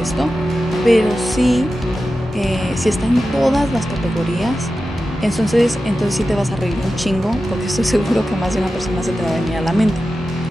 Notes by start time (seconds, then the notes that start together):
0.10 E1 E2 B2 E3, kick, ride
0.50 ride
0.71 B1 B2 F#3 B3, snare, ride
1.11 ride
1.32 C2 C3 G3, kick, ride
1.52 E1 E2 B2
1.71 ride
1.82 B1 B2 F#3, kick
1.93 E1 E2 B2, snare, ride
2.33 ride
2.43 G1 G2 D3, kick, snare
2.54 F1 F2 C3 F3, kick, ride
2.93 B1 B2 F#3, kick, ride
3.04 E1 E2 B2
3.15 D2 D3 A3 D4, snare, ride
3.54 A1 A2 E3, kick, ride
3.65 E1 E2 B2 E3
3.77 ride
3.95 A1 A2 E3 A3, kick
4.17 ride
4.38 E1 E2 B2 E3, snare
4.77 F1 F2 C3 F3, mid tom
4.87 floor tom
4.98 E1 E2 B2 E3, kick, ride
5.20 snare
5.37 ride
5.59 B1 B2 F#3 B3, snare, ride
5.99 ride
6.20 C2 C3 G3, kick, ride
6.40 E1 E2 B2
6.61 ride
6.71 B1 B2 F#3, kick
6.82 E1 E2 B2, snare, ride
7.22 ride
7.32 G1 G2 D3 G3, kick
7.44 kick, ride
7.66 snare
7.83 D2 D3 A3 D4, kick, ride
8.05 snare, ride
8.45 C2 C3 G3 C4, kick, ride
8.67 ride
8.86 A#1 A#2 F3 A#3, kick
9.07 ride
9.28 snare, ride
9.47 E1 E2 B2 E3, kick
9.67 ride
9.89 E1 E2 B2 E3, kick, ride
10.28 ride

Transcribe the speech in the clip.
esto, pero sí, eh, si está en todas las categorías, entonces, entonces sí te vas a reír un chingo, porque estoy seguro que más de una persona se te va a venir a la mente.